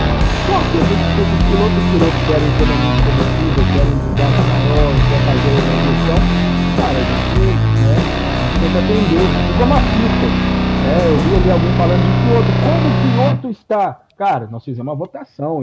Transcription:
Already playing: fingered electric bass D1, distorted electric guitar D2
0.01 floor tom
0.11 floor tom
0.21 fingered electric bass B0, distorted electric guitar B1, kick, crash
0.60 open hi-hat
0.80 fingered electric bass E1, distorted electric guitar E2, snare, open hi-hat
1.20 open hi-hat
1.39 fingered electric bass F1, distorted electric guitar F2, kick, open hi-hat
1.80 open hi-hat
1.98 fingered electric bass B0, distorted electric guitar B1, snare, open hi-hat
2.39 open hi-hat
2.59 fingered electric bass B1, distorted electric guitar B2, kick, open hi-hat
2.98 fingered electric bass B0, distorted electric guitar B1, kick, open hi-hat
3.18 snare, open hi-hat
3.57 fingered electric bass F#1, distorted electric guitar F#2, kick, open hi-hat
3.78 fingered electric bass B0, distorted electric guitar B1, kick, open hi-hat
4.17 fingered electric bass B0, distorted electric guitar B1, open hi-hat
4.37 snare, open hi-hat
4.76 fingered electric bass D1, distorted electric guitar D2, kick, open hi-hat
4.97 fingered electric bass B0, distorted electric guitar B1, kick, open hi-hat
5.37 open hi-hat
5.57 fingered electric bass E1, distorted electric guitar E2, snare, open hi-hat
5.97 open hi-hat
6.16 fingered electric bass F1, distorted electric guitar F2, kick, open hi-hat
6.56 open hi-hat
6.76 fingered electric bass B0, distorted electric guitar B1, snare, open hi-hat
7.16 open hi-hat
7.35 fingered electric bass A1, distorted electric guitar A2, kick, open hi-hat
7.76 open hi-hat
7.96 fingered electric bass B0, distorted electric guitar B1, snare, open hi-hat
8.36 open hi-hat
8.56 fingered electric bass F#1, distorted electric guitar F#2, kick, open hi-hat
8.95 open hi-hat
9.15 fingered electric bass F1, distorted electric guitar F2, snare
9.56 mid tom
9.66 floor tom
9.73 fingered electric bass B0, distorted electric guitar B1 F#2 B2, kick, crash
10.98 snare
11.18 snare
11.36 kick

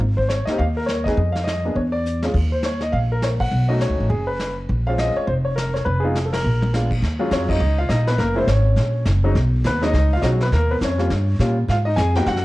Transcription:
0.00 upright bass G#1, brush sweep, kick
0.17 grand piano C5, kick
0.29 grand piano C#5, snare, hi-hat pedal
0.45 grand piano A#3 C4 D#4 D#5, muted upright bass stroke, snare
0.50 grand piano G4
0.58 upright bass D#2, grand piano F5, brush sweep, kick
0.77 grand piano A#4
0.86 grand piano C#5, snare, hi-hat pedal
1.04 grand piano G#3 B3 D#4 D#5, kick, snare
1.08 grand piano G#4
1.17 upright bass F2, brush sweep, kick
1.32 grand piano F5, snare
1.44 grand piano D#5, snare, hi-hat pedal
1.65 grand piano A#3 B3 D4 G#4
1.75 upright bass E2, grand piano C#5, brush sweep, kick
1.92 grand piano D5
2.06 hi-hat pedal
2.23 grand piano G#3 C#4 F4 G#4, snare
2.34 upright bass D#2, brush sweep, kick, ride
2.52 grand piano C5
2.63 grand piano C#5, snare, hi-hat pedal
2.81 grand piano D#5, snare
2.92 upright bass A#1, grand piano F5, brush sweep, kick
3.12 grand piano A#4
3.22 grand piano C#5, snare, hi-hat pedal
3.40 grand piano F#5, kick, ride
3.51 upright bass B1, brush sweep
3.68 grand piano A3 C#4 D#4 F#4 D#5
3.81 grand piano C#5, snare, hi-hat pedal
3.90 upright bass C#2
4.00 upright bass A1
4.09 upright bass F#1, grand piano G#4, brush sweep, kick
4.27 grand piano B4
4.40 snare, hi-hat pedal
4.69 upright bass A#1, brush sweep, kick
4.87 grand piano G#3 C4 C#4 F4 F5
4.98 grand piano D#5, snare, hi-hat pedal
5.16 grand piano C#5, muted upright bass stroke
5.27 upright bass F1, grand piano C5, brush sweep, kick
5.45 grand piano C#5
5.56 grand piano A#4, snare, hi-hat pedal
5.74 grand piano C#5, snare
5.85 upright bass F1, grand piano B4, brush sweep, kick
6.00 grand piano G#3 B3 G#4
6.04 grand piano D#4 F4
6.15 snare, hi-hat pedal
6.26 grand piano A4
6.33 grand piano A#4, snare, ride
6.44 upright bass A#1
6.62 high tom
6.73 grand piano G#3 B3 D4 F4, snare, hi-hat pedal
6.91 kick, crash
7.02 upright bass D#2, brush sweep, kick, snare
7.19 grand piano F#3 G#3 C#4 F4
7.31 upright bass F2, grand piano C#5, kick, snare, hi-hat pedal
7.35 grand piano C#4
7.49 grand piano D#4 D#5, kick, crash
7.60 upright bass C#2, brush sweep
7.79 grand piano F4 F5
7.89 upright bass A#1, grand piano D#4 D#5, kick, snare, hi-hat pedal
8.07 grand piano B3 B4, snare
8.18 upright bass F#1, grand piano A#3 A#4, brush sweep, kick, snare
8.35 grand piano G#3 A#3 C#4 E4 C5
8.39 grand piano C4
8.47 upright bass G#1, grand piano C#4 C#5, kick, snare, hi-hat pedal
8.76 upright bass A#1, brush sweep, kick, snare
9.06 upright bass F#1, kick, snare, hi-hat pedal
9.24 grand piano F#3 G#3 C#4 D#4
9.35 upright bass B1, brush sweep, kick, snare
9.64 upright bass D#2, grand piano B4, kick, snare, hi-hat pedal
9.69 grand piano B3
9.81 grand piano F#3 G#3 C#4 D#4 D#5, snare
9.86 grand piano D#4
9.93 upright bass C#2, brush sweep, kick, snare
10.13 grand piano F4 F5
10.22 upright bass B1, grand piano F#3 G#3 C#4 D#4 F#4 D#5, kick, snare, hi-hat pedal
10.41 grand piano B4, snare
10.45 grand piano B3
10.52 upright bass D#2, grand piano A#3 A#4, brush sweep, kick, snare
10.71 grand piano B3 B4
10.81 upright bass F2, grand piano C#5, kick, snare, hi-hat pedal
10.85 grand piano C#4
10.98 grand piano G3 A#3 C#4 F4, snare
11.10 upright bass G2, brush sweep, kick, snare
11.39 upright bass A#2, grand piano G3 A#3 C#4 F4, kick, snare, hi-hat pedal
11.68 upright bass G#2, grand piano F4 F5, brush sweep, kick, snare
11.85 grand piano D#4 D#5
11.96 upright bass F2, grand piano G#4 G#5, kick, snare, hi-hat pedal
12.15 grand piano A#3 B3 D#4 F#4 G4 G5, snare
12.26 upright bass F#2, grand piano F#5, brush sweep, kick, snare
12.30 grand piano F#4
12.36 snare

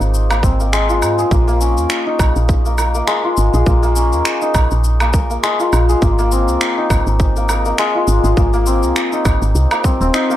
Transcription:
Already playing: santur A#3 C4 D#4 F4 G#4
0.01 fm bass G#1, cabasa
0.14 cabasa
0.30 santur A#3, finger snap, cabasa, low woodblock
0.43 fm bass G#1, santur C4, kick, cabasa
0.60 santur A#3, cabasa
0.73 santur G#3, finger snap, cabasa
0.89 santur F4, cabasa
1.02 fm bass G#2, cabasa, low woodblock
1.18 santur G#4, cabasa
1.31 fm bass A#1, santur A#3, kick, cabasa
1.48 santur A#3, cabasa
1.61 santur C#4, cabasa
1.77 fm bass D#2, cabasa
1.90 finger snap, cabasa
2.06 santur D#4
2.19 fm bass A#1, kick, cabasa, low woodblock
2.36 fm bass A#1, cabasa
2.49 kick, cabasa
2.65 santur A#3, cabasa
2.78 santur A#4, cabasa, low woodblock
2.95 santur A#3, cabasa
3.07 santur G#3, finger snap, cabasa
3.24 santur F4
3.37 fm bass G#1, cabasa
3.54 fm bass A#1, santur G#4, cabasa
3.66 fm bass A#1, santur A#3, kick, cabasa
3.83 santur A#3, cabasa
3.96 santur C#4, cabasa
4.13 fm bass D#2, cabasa
4.25 finger snap, cabasa
4.42 santur D#4, cabasa
4.55 fm bass A#1, kick, cabasa, low woodblock
4.71 fm bass A#1, cabasa
4.84 cabasa
5.00 santur A#3, finger snap, cabasa, low woodblock
5.14 santur A#4, kick, cabasa
5.30 santur A#3, cabasa
5.43 santur G#3, finger snap, cabasa
5.59 santur F4, cabasa
5.73 fm bass A#1, cabasa, low woodblock
5.89 santur G#4, cabasa
6.02 fm bass G#1, santur A#3, kick, cabasa
6.19 santur A#3, cabasa
6.32 santur C4, cabasa
6.48 fm bass C2, cabasa
6.61 finger snap, cabasa
6.78 santur D#4
6.90 fm bass G#1, kick, cabasa, low woodblock
7.07 fm bass G#1, cabasa
7.20 kick, cabasa
7.36 santur A#3, cabasa
7.49 santur A#4, cabasa, low woodblock
7.65 santur A#3, cabasa
7.78 santur G#3, finger snap, cabasa
7.95 santur F4
8.08 fm bass G#1, cabasa
8.24 fm bass G#1, santur G#4, cabasa
8.37 fm bass G#1, santur A#3, kick, cabasa
8.53 santur A#3, cabasa
8.66 santur C4, cabasa
8.83 fm bass C2, cabasa
8.96 finger snap, cabasa
9.12 santur D#4, cabasa
9.25 fm bass G#1, kick, cabasa, low woodblock
9.42 fm bass G#1, cabasa
9.55 fm bass C2, cabasa
9.71 santur A#3, finger snap, cabasa, low woodblock
9.84 santur C4, kick, cabasa
10.01 fm bass D#1, santur C4, cabasa
10.14 santur D#4, finger snap, cabasa
10.30 santur A#3, cabasa

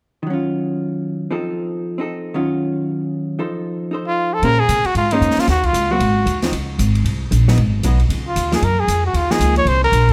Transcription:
0.23 hollow-body jazz guitar D#3 F#3
0.30 hollow-body jazz guitar C#4 F4
1.31 hollow-body jazz guitar F3 C4 D#4 A4
1.98 hollow-body jazz guitar C4 D#4 A4
2.34 hollow-body jazz guitar D#3 F#3 C#4 F4
3.39 hollow-body jazz guitar F3 D#4 A4 C5
3.91 hollow-body jazz guitar D#4 A4 C5
4.07 trumpet F4
4.34 trumpet A4
4.42 upright bass A#2, hollow-body jazz guitar A#3 C#4 G#4 C5, trumpet A#4, ride
4.59 trumpet G#4
4.68 upright bass C3, hi-hat pedal, ride
4.85 trumpet F#4, muted upright bass stroke, ride
4.95 upright bass G#2, trumpet F4, ride
5.11 hollow-body jazz guitar A#3 C#4 G#4 C5, trumpet D#4, ride
5.21 upright bass F2, hi-hat pedal
5.31 snare
5.36 trumpet F4, muted upright bass stroke, snare, ride
5.47 upright bass D#2, trumpet F#4, snare, ride
5.63 trumpet F4, kick, ride
5.73 upright bass C#2, hi-hat pedal, ride
5.91 hollow-body jazz guitar F#3 A#3 C4, trumpet F#4
6.00 upright bass G#1, ride
6.26 upright bass D#2, hi-hat pedal, ride
6.42 hollow-body jazz guitar F3 C4 D#4, snare, ride
6.52 upright bass C#2, ride
6.78 upright bass G#1, hi-hat pedal, ride
6.95 ride
7.04 upright bass C2, ride
7.31 upright bass A#1, hi-hat pedal, ride
7.48 hollow-body jazz guitar F#3 B3 D#4, snare
7.57 upright bass G#1, ride
7.83 upright bass B1, hollow-body jazz guitar F#3 B3 D#4, hi-hat pedal, ride
8.00 ride
8.09 upright bass C#2, ride
8.28 trumpet F4
8.36 upright bass D#2, hi-hat pedal, ride
8.52 hollow-body jazz guitar F3 A#3 D#4, trumpet G#4, snare, ride
8.62 upright bass F#2, trumpet A#4, ride
8.80 trumpet G#4
8.88 upright bass F2, hi-hat pedal, ride
9.06 trumpet F#4
9.13 upright bass D#2, trumpet F4, ride
9.31 hollow-body jazz guitar F3 A#3 D#4, trumpet G#4, snare
9.39 upright bass C#2, hi-hat pedal, ride
9.56 trumpet C#5, ride
9.65 upright bass C2, trumpet C5, ride
9.84 trumpet A#4
9.92 upright bass A#1, hi-hat pedal, ride
10.09 kick, ride

